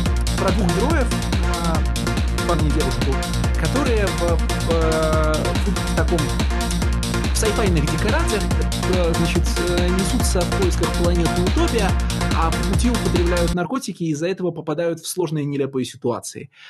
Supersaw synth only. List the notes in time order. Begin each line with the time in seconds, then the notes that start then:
0.06 F3 A#3 F4
0.38 F3 A#3 F4
0.69 F3 A#3 F4
1.11 F3 A#3 F4
1.43 F3 A#3 F4
1.75 F3 A#3 F4
2.07 F3 A#3 F4
2.38 F3 A#3 F4
2.80 F3 A#3 F4
3.12 F3 A#3 F4
3.44 F3 A#3 F4
3.76 F3 A#3 F4
4.07 F3 A#3 F4
4.49 F3 A#3 F4
4.81 F3 A#3 F4
5.13 F3 A#3 F4
5.45 F3 A#3 F4
5.76 F3 A#3 F4
6.19 F3 A#3 F4
6.50 F3 A#3 F4
6.82 F3 A#3 F4
7.14 F3 A#3 F4
7.45 F3 A#3 F4
7.87 F3 A#3 F4
8.19 F3 A#3 F4
8.51 F3 A#3 F4
8.83 F3 A#3 F4
9.14 F3 A#3 F4
9.56 F3 A#3 F4
9.88 F3 A#3 F4
10.20 F3 A#3 F4
10.52 F3 A#3 F4
10.83 F3 A#3 F4
11.25 F3 A#3 F4
11.57 F3 A#3 F4
11.89 F3 A#3 F4
12.21 F3 A#3 F4
12.52 F3 A#3 F4
12.94 F3 A#3 F4
13.26 F3 A#3 F4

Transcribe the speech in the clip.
про двух героев, а, парня и девушку, которые в, в, в, в таком в сайфайных декорациях, э, значит, э, несутся в поисках планеты Утопия, а по пути употребляют наркотики и из-за этого попадают в сложные нелепые ситуации.